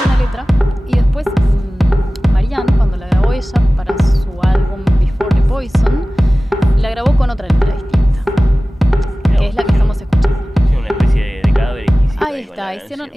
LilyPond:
\new DrumStaff \with { instrumentName = "Drums" } \drummode { \time 4/4 \tempo 4 = 137 bd4 bd16 ss8. bd8. ss16 bd4 | bd16 ss8. bd8. ss16 bd4 bd16 ss8. | bd8. ss16 bd4 bd16 ss8. bd8. ss16 | bd4 bd16 ss8. bd8. ss16 bd4 |
bd4 bd16 ss8. bd8. ss16 bd4 | bd16 ss8. bd8. ss16 bd4 bd16 ss8. | bd8. ss16 bd4 bd16 ss8. bd8. ss16 | }